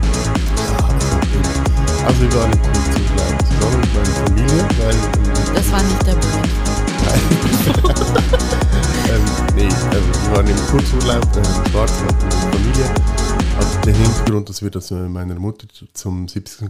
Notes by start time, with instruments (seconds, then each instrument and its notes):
Already playing: supersaw synth E3 A3 C#4 G#4
0.03 analog synth bass A1, snare, open hi-hat, shaker
0.14 analog synth bass B1, open hi-hat, shaker
0.24 analog synth bass A1, closed hi-hat, shaker
0.35 kick, snare, closed hi-hat, shaker
0.46 analog synth bass A1, closed hi-hat, shaker
0.57 analog synth bass A2, open hi-hat, shaker
0.68 analog synth bass A1, closed hi-hat, shaker
0.79 supersaw synth G#3 G#4, kick, closed hi-hat, shaker
0.90 analog synth bass C#2, closed hi-hat, shaker
1.01 analog synth bass C#2, open hi-hat, shaker
1.11 analog synth bass C#2, closed hi-hat, shaker
1.22 kick, snare, closed hi-hat, shaker
1.33 analog synth bass C#2, closed hi-hat, shaker
1.44 analog synth bass C#2, open hi-hat, shaker
1.55 analog synth bass C#2, closed hi-hat, shaker
1.66 kick, closed hi-hat, shaker
1.77 analog synth bass C#2, closed hi-hat, shaker
1.88 analog synth bass D#2, open hi-hat, shaker
1.98 analog synth bass C#2, closed hi-hat, shaker
2.09 kick, snare, closed hi-hat, shaker
2.20 analog synth bass C#2, closed hi-hat, shaker
2.31 analog synth bass C#2, open hi-hat, shaker
2.42 analog synth bass C#2, closed hi-hat, shaker
2.53 kick, closed hi-hat, shaker
2.64 analog synth bass C#2, closed hi-hat, shaker
2.74 analog synth bass C#2, open hi-hat, shaker
2.85 analog synth bass C#2, closed hi-hat, shaker
2.96 kick, snare, closed hi-hat, shaker
3.07 analog synth bass C#2, closed hi-hat, shaker
3.18 analog synth bass C#2, open hi-hat, shaker
3.29 analog synth bass C#2, closed hi-hat, shaker
3.40 kick, closed hi-hat, shaker
3.51 analog synth bass C#2, snare, open hi-hat, shaker
3.61 analog synth bass D#2, open hi-hat, shaker
3.72 analog synth bass C#2, closed hi-hat, shaker
3.83 kick, snare, closed hi-hat, shaker
3.94 analog synth bass C#2, closed hi-hat, shaker
4.05 analog synth bass C#2, open hi-hat, shaker
4.16 analog synth bass C#2, closed hi-hat, shaker
4.27 supersaw synth D#3 G#4, kick, closed hi-hat, shaker
4.37 analog synth bass G#1, closed hi-hat, shaker
4.48 analog synth bass G#1, open hi-hat, shaker
4.59 analog synth bass G#1, closed hi-hat, shaker
4.70 kick, snare, closed hi-hat, shaker
4.81 analog synth bass G#1, closed hi-hat, shaker
4.92 analog synth bass G#1, open hi-hat, shaker
5.03 analog synth bass G#1, closed hi-hat, shaker
5.14 kick, closed hi-hat, shaker
5.24 analog synth bass G#1, closed hi-hat, shaker
5.35 analog synth bass A1, open hi-hat, shaker
5.46 analog synth bass G#1, closed hi-hat, shaker
5.57 kick, snare, closed hi-hat, shaker
5.68 analog synth bass G#1, closed hi-hat, shaker
5.79 analog synth bass G#1, open hi-hat, shaker
5.90 analog synth bass G#1, closed hi-hat, shaker
6.01 kick, closed hi-hat, shaker
6.11 analog synth bass G#1, closed hi-hat, shaker
6.22 analog synth bass G#1, open hi-hat, shaker
6.33 analog synth bass G#1, closed hi-hat, shaker
6.44 kick, snare, closed hi-hat, shaker
6.55 analog synth bass G#1, closed hi-hat, shaker
6.66 analog synth bass G#1, open hi-hat, shaker
6.77 analog synth bass G#1, closed hi-hat, shaker
6.88 snare, closed hi-hat, shaker
6.98 analog synth bass G#1, snare, open hi-hat, shaker
7.09 analog synth bass A1, open hi-hat, shaker
7.17 analog synth bass G#1, snare, closed hi-hat, shaker
7.31 snare, closed hi-hat, shaker
7.42 analog synth bass G#1, snare, closed hi-hat, shaker
7.53 analog synth bass G#2, open hi-hat, shaker
7.60 analog synth bass G#1, snare, closed hi-hat, shaker
7.74 supersaw synth D#3 B3 C#4 F#4, kick, closed hi-hat, shaker
7.85 analog synth bass B1, closed hi-hat, shaker
7.96 analog synth bass B1, open hi-hat, shaker
8.07 analog synth bass B1, closed hi-hat, shaker
8.18 kick, snare, closed hi-hat, shaker
8.29 analog synth bass B1, closed hi-hat, shaker
8.40 analog synth bass B1, open hi-hat, shaker
8.51 analog synth bass B1, closed hi-hat, shaker
8.61 kick, closed hi-hat, shaker
8.72 analog synth bass B1, closed hi-hat, shaker
8.83 analog synth bass C#2, open hi-hat, shaker
8.94 analog synth bass B1, closed hi-hat, shaker
9.05 kick, snare, closed hi-hat, shaker
9.16 analog synth bass B1, closed hi-hat, shaker
9.27 analog synth bass B1, open hi-hat, shaker
9.38 analog synth bass B1, closed hi-hat, shaker
9.48 kick, closed hi-hat, shaker
9.59 analog synth bass B1, closed hi-hat, shaker
9.70 analog synth bass B1, open hi-hat, shaker
9.81 analog synth bass B1, closed hi-hat, shaker
9.92 kick, snare, closed hi-hat, shaker
10.03 analog synth bass B1, closed hi-hat, shaker
10.14 analog synth bass B1, open hi-hat, shaker
10.24 analog synth bass B1, closed hi-hat, shaker
10.35 kick, closed hi-hat, shaker
10.46 analog synth bass B1, snare, open hi-hat, shaker
10.57 analog synth bass C#2, open hi-hat, shaker
10.68 analog synth bass B1, closed hi-hat, shaker
10.79 kick, snare, closed hi-hat, shaker
10.90 analog synth bass B1, closed hi-hat, shaker
11.01 analog synth bass B1, open hi-hat, shaker
11.11 analog synth bass B1, closed hi-hat, shaker
11.22 supersaw synth F#3 A3 G#4, kick, closed hi-hat, shaker
11.33 analog synth bass F#1, closed hi-hat, shaker
11.44 analog synth bass F#1, open hi-hat, shaker
11.55 analog synth bass F#1, closed hi-hat, shaker
11.66 kick, snare, closed hi-hat, shaker
11.77 analog synth bass F#1, closed hi-hat, shaker
11.87 analog synth bass F#1, open hi-hat, shaker
11.98 analog synth bass F#1, closed hi-hat, shaker
12.09 kick, closed hi-hat, shaker
12.20 analog synth bass F#1, closed hi-hat, shaker
12.31 analog synth bass G#1, open hi-hat, shaker
12.42 analog synth bass F#1, closed hi-hat, shaker
12.53 kick, snare, closed hi-hat, shaker
12.64 analog synth bass F#1, closed hi-hat, shaker
12.74 analog synth bass F#1, open hi-hat, shaker
12.85 analog synth bass F#1, closed hi-hat, shaker
12.96 kick, closed hi-hat, shaker
13.07 analog synth bass F#1, closed hi-hat, shaker
13.18 analog synth bass F#1, open hi-hat, shaker
13.29 analog synth bass F#1, closed hi-hat, shaker
13.40 kick, snare, closed hi-hat, shaker
13.50 analog synth bass F#1, closed hi-hat, shaker
13.61 analog synth bass F#1, open hi-hat, shaker
13.72 analog synth bass F#1, closed hi-hat, shaker
13.83 kick, closed hi-hat, shaker
13.94 analog synth bass F#1, snare, open hi-hat, shaker
14.05 analog synth bass G#1, open hi-hat, shaker
14.16 analog synth bass F#1, closed hi-hat, shaker
14.27 kick, snare, closed hi-hat, shaker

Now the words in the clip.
Ja, also eben. Also wir waren im Kurzurlaub zusammen mit meiner Familie, weil ähm, das war nicht der Brainfuck. Nur Nein. als Info. ähm, nee, also wir waren im Kurzurlaub äh, im Schwarzwald mit meiner Familie. Hat den Hintergrund, dass wir das äh, meiner Mutter zum 70.